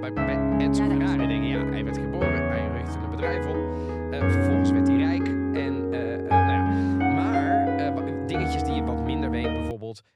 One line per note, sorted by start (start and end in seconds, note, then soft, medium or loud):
0.00 0.20 G#2 soft
0.00 0.50 G#3 soft
0.00 0.85 D#4 soft
0.00 1.18 G#4 soft
0.00 1.53 B4 medium
0.00 0.88 D#5 medium
0.16 2.25 C#2 soft
0.16 4.07 E5 medium
0.52 2.53 G#3 soft
0.86 2.87 D#4 soft
1.19 1.87 G#4 soft
1.19 4.23 D#5 medium
1.54 3.21 B4 soft
1.89 3.21 G#4 soft
2.21 4.23 E2 medium
2.21 3.91 C#5 medium
2.54 4.51 G#3 soft
2.88 3.53 D#4 soft
3.22 3.88 G#4 soft
3.22 4.23 B4 medium
3.54 4.23 D#4 soft
3.89 5.19 G#4 soft
4.21 6.29 F#2 medium
4.21 6.34 C#5 medium
4.52 6.65 G#3 soft
4.87 6.34 C#4 soft
5.20 5.91 G#4 soft
5.56 6.34 A#4 soft
5.92 7.32 G#4 soft
6.30 8.37 F#2 soft
6.30 8.37 G#5 medium
6.66 8.37 G#3 soft
7.00 9.04 D#4 soft
7.00 7.57 F#5 medium
7.33 7.99 G#4 soft
7.33 8.37 F5 medium
7.67 8.37 B4 soft
8.00 8.37 G#4 soft
8.34 9.71 D#2 soft
8.34 9.71 F#5 medium
8.70 9.71 A#3 soft
9.06 9.71 D#4 soft
9.44 9.71 A#4 soft
9.44 9.71 D#5 medium